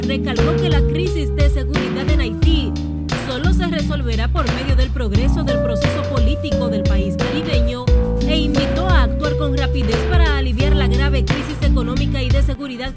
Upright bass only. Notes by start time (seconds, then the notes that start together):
Already playing: E2
0.38 D2
1.06 C#2
1.74 E2
2.42 D#2
3.11 A#1
3.79 C2
4.47 C2
5.15 B1
5.83 F#2
6.52 E2
7.20 A#1
7.88 A1
8.55 B1
9.24 C#2
9.92 C#2
10.60 C2
11.28 A#1
11.96 A1